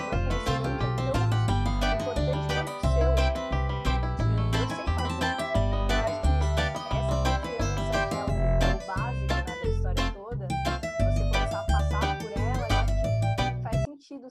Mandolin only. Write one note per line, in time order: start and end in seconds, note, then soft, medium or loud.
0.46 0.55 C4 medium
0.46 0.56 F4 loud
0.46 0.56 C5 loud
0.46 0.56 A5 loud
1.14 1.23 C4 medium
1.14 1.23 F4 medium
1.14 1.24 C5 medium
1.14 1.24 A5 medium
1.81 1.91 B3 medium
1.81 1.91 G4 loud
1.81 1.91 D5 loud
1.81 1.92 G5 loud
2.49 2.59 B3 medium
2.49 2.59 G4 medium
2.49 2.59 D5 medium
2.49 2.59 G5 medium
3.17 3.26 C4 loud
3.17 3.27 E4 medium
3.17 3.27 C5 loud
3.17 3.27 G5 loud
3.85 3.94 C4 medium
3.85 3.95 E4 medium
3.85 3.95 C5 medium
3.85 3.95 G5 medium
4.53 4.62 C4 loud
4.53 4.63 E4 loud
4.53 4.63 C5 loud
4.53 4.63 A5 loud
5.21 5.30 C4 medium
5.21 5.31 E4 medium
5.21 5.31 C5 medium
5.21 5.31 A5 medium
5.89 5.99 B3 loud
5.89 5.99 G4 medium
5.89 5.99 D5 medium
5.89 5.99 A5 loud
6.57 6.66 B3 medium
6.57 6.67 G4 medium
6.57 6.67 D5 medium
6.57 6.67 A5 medium
7.25 7.34 C4 loud
7.25 7.35 E4 loud
7.25 7.35 C5 loud
7.25 7.35 G5 loud
7.92 8.02 C4 medium
7.92 8.02 E4 medium
7.92 8.03 C5 loud
7.92 8.03 G5 medium
8.61 8.70 C4 loud
8.61 8.70 F4 loud
8.61 8.71 C5 loud
8.61 8.71 A5 loud
9.29 9.38 C4 medium
9.29 9.39 F4 medium
9.29 9.39 C5 medium
9.29 9.39 A5 medium
9.97 10.06 C4 loud
9.97 10.07 F4 loud
9.97 10.07 C5 loud
9.97 10.07 A5 loud
10.65 10.74 C4 medium
10.65 10.75 F4 medium
10.65 10.75 C5 medium
10.65 10.75 A5 medium
11.33 11.42 B3 medium
11.33 11.43 G4 loud
11.33 11.43 D5 loud
11.33 11.43 G5 loud
12.01 12.11 B3 medium
12.01 12.11 G4 medium
12.01 12.11 D5 medium
12.01 12.11 G5 medium
12.70 12.79 B3 loud
12.70 12.79 G4 loud
12.70 12.79 D5 loud
12.70 12.80 G5 loud
13.38 13.47 B3 medium
13.38 13.47 G4 medium
13.38 13.47 D5 medium
13.38 13.47 G5 medium